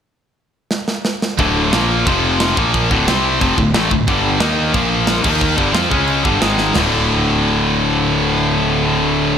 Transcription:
<<
  \new Staff \with { instrumentName = "Distorted electric guitar" } { \clef bass \time 4/4 \key bes \lydian \tempo 4 = 179 r1 | <d, a, d>4 <bes, f bes>4 <f, c f>4. <bes, f bes>8~ | <bes, f bes>8 <d, a, d>8 <c g c'>4 <f, c f>8 <d, a,>8 <a, e a>8 <d, a,>8 | <g, d g>4 <ees bes ees'>4 <bes, f bes>4. <ees bes ees'>8~ |
<ees bes ees'>8 <g, d g>8 <f c' f'>8 <cis gis cis'>4 <g, d g>8 <gis, dis gis>4 | <d, a, d>1~ | <d, a, d>1 | }
  \new Staff \with { instrumentName = "Distorted electric guitar" } { \clef bass \time 4/4 \key bes \lydian r1 | <d, a, d>4 <bes, f bes>4 <f, c f>4. <bes, f bes>8~ | <bes, f bes>8 <d, a, d>8 <c g c'>4 <f, c f>8 <d, a,>8 <a, e a>8 <d, a,>8 | <g, d g>4 <ees bes ees'>4 <bes, f bes>4. <ees bes ees'>8~ |
<ees bes ees'>8 <g, d g>8 <f c' f'>8 <cis gis cis'>4 <g, d g>8 <gis, dis gis>4 | <d, a, d>1~ | <d, a, d>1 | }
  \new Staff \with { instrumentName = "Fingered electric bass" } { \clef bass \time 4/4 \key bes \lydian r1 | d,,4 bes,,4 f,,4. bes,,8~ | bes,,8 d,,8 c,4 f,,8 d,,8 a,,8 d,,8 | g,,4 ees,4 bes,,4. ees,8~ |
ees,8 g,,8 f,8 cis,4 g,,8 gis,,4 | d,,1~ | d,,1 | }
  \new DrumStaff \with { instrumentName = "Drums" } \drummode { \time 4/4 r4 r4 sn8 sn8 sn8 sn8 | <cymc bd>4 <cymc sn>4 <cymc bd>4 <cymc sn>8 bd8 | <cymc bd>8 bd8 <cymc sn>4 <cymc bd>8 bd8 <cymc sn>8 bd8 | <cymc bd>4 <cymc sn>4 <cymc bd>4 <cymc sn>8 <cymc bd>8 |
<cymc bd>8 bd8 <cymc sn>8 bd8 cymc8 bd8 <cymc sn>8 sn8 | <cymc sn tomfh>4 r4 r4 r4 | r4 r4 r4 r4 | }
>>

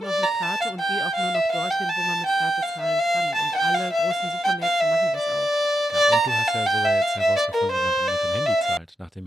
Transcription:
\new Staff \with { instrumentName = "Violin" } { \time 4/4 \key d \minor \tempo 4 = 82 d''16 bes''16 a''16 f''16 g''8 f''16 e''16 f''16 g''16 a''8 g''8 f''16 e''16 | f''8 a''16 g''16 f''16 e''16 f''8 g''16 f''16 e''8 d''4 | d''16 bes''16 a''16 f''16 g''16 e''16 f''16 e''16 d''16 bes'16 c''8 d''8 e''16 f''16 | }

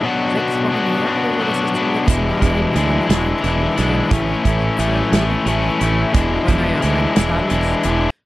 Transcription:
<<
  \new Staff \with { instrumentName = "Overdriven electric guitar" } { \time 6/8 \key e \mixolydian \tempo 4. = 59 <b, fis b d' fis'>8 <b d' fis'>8 <fis b d' fis'>8 <b d' fis'>8 <fis b d' fis'>8 <b d' fis'>8 | <e, b, e gis d' e'>8 <e gis d' e'>8 <e gis d' e'>8 <e gis d' e'>8 <e gis d' e'>8 <e gis d' e'>8 | <a, e a cis' e'>8 <a cis' e'>8 <e a cis' e'>8 <a cis' e'>8 <e a cis' e'>8 <a cis' e'>8 | <e, b, e gis d' e'>8 <e gis d' e'>8 <e gis d' e'>8 <e gis d' e'>8 <e gis d' e'>8 <e gis d' e'>8 | }
  \new Staff \with { instrumentName = "Fingered electric bass" } { \clef bass \time 6/8 \key e \mixolydian r2. | e,,8 e,,8 d,8 e,,8 e,,8 b,,8 | a,,8 a,,8 a,,8 a,,8 a,,8 a,,8 | e,,8 e,,8 d,8 e,,8 e,,8 e,,8 | }
  \new DrumStaff \with { instrumentName = "Drums" } \drummode { \time 6/8 r4. r4. | <hh bd>8 <hh bd>8 hh8 <hh sn>8 hh8 hh8 | <hh bd>8 <hh bd>8 hh8 <hh sn>8 hh8 hh8 | <hh bd>8 <hh bd>8 hh8 <hh sn>8 hh8 hh8 | }
>>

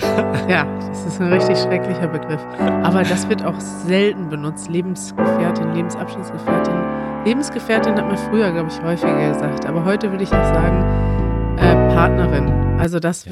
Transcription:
<<
  \new Staff \with { instrumentName = "Upright piano" } { \time 6/8 \key g \major \tempo 4. = 47 <g,, g, b g' a' e''>4. <b,, b, b fis' a' d'' dis''>4. | <g,, g, d' fis' g' e''>2. | <a,, a, b g' a' c'' cis''>4. <d, d c' e' fis' g' d''>4. | <d, d b d' g' cis'' d''>4. <d, d c' e' fis' d''>4. |
<g, b g' a' e''>4. <b, b fis' a' d'' dis''>4. | }
  \new Staff \with { instrumentName = "Fingered electric bass" } { \clef bass \time 6/8 \key g \major r2. | r2. | r2. | r2. |
g,,4 a,,8 b,,4 fis,,8 | }
>>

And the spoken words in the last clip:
ja, das ist ein richtig schrecklicher Begriff. Aber das wird auch selten benutzt. Lebensgefährtin, Lebensabschnittsgefährtin. Lebensgefährtin hat man früher, glaube ich, häufiger gesagt. Aber heute würde ich auch sagen, äh, Partnerin. Also das ja.